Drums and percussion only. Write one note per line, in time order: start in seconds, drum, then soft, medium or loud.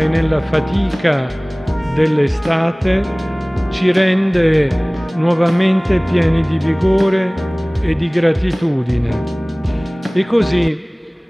0.00 closed hi-hat soft
0.15 kick loud
0.15 closed hi-hat medium
0.54 closed hi-hat medium
0.73 kick medium
0.73 closed hi-hat soft
0.90 finger snap medium
0.90 snare loud
0.90 closed hi-hat medium
0.90 tambourine medium
1.13 closed hi-hat soft
1.30 closed hi-hat medium
1.50 closed hi-hat soft
1.67 kick medium
1.67 closed hi-hat medium
2.05 closed hi-hat medium
2.27 kick medium
2.27 closed hi-hat soft
2.42 finger snap medium
2.42 snare loud
2.42 closed hi-hat medium
2.42 tambourine medium
2.81 kick medium
2.81 closed hi-hat medium
3.04 closed hi-hat soft
3.19 closed hi-hat medium
3.41 closed hi-hat soft
3.56 kick medium
3.56 closed hi-hat medium
3.77 closed hi-hat soft
3.94 finger snap medium
3.94 snare loud
3.94 closed hi-hat medium
3.94 tambourine medium
4.33 closed hi-hat medium
4.54 closed hi-hat soft
4.71 kick loud
4.71 closed hi-hat medium
4.94 snare soft
5.09 closed hi-hat medium
5.30 closed hi-hat soft
5.46 finger snap medium
5.46 snare loud
5.46 closed hi-hat medium
5.46 tambourine medium
5.85 kick medium
5.85 closed hi-hat medium
6.07 closed hi-hat soft
6.22 kick loud
6.22 closed hi-hat medium
6.44 closed hi-hat soft
6.61 closed hi-hat medium
6.81 kick medium
6.81 closed hi-hat soft
6.98 finger snap medium
6.98 snare loud
6.98 closed hi-hat medium
6.98 tambourine medium
7.37 closed hi-hat medium
7.58 closed hi-hat soft
7.75 kick loud
7.75 closed hi-hat medium
8.13 closed hi-hat medium
8.35 kick medium
8.35 closed hi-hat soft
8.50 finger snap medium
8.50 snare loud
8.50 closed hi-hat medium
8.50 tambourine medium
8.89 kick medium
8.89 closed hi-hat medium
9.12 closed hi-hat soft
9.27 closed hi-hat medium
9.49 closed hi-hat soft
9.64 kick medium
9.64 closed hi-hat medium
9.86 closed hi-hat soft
10.02 finger snap medium
10.02 snare loud
10.02 closed hi-hat medium
10.02 tambourine medium
10.42 closed hi-hat medium
10.62 closed hi-hat soft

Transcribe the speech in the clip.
e nella fatica dell'estate ci rende nuovamente pieni di vigore e di gratitudine. E così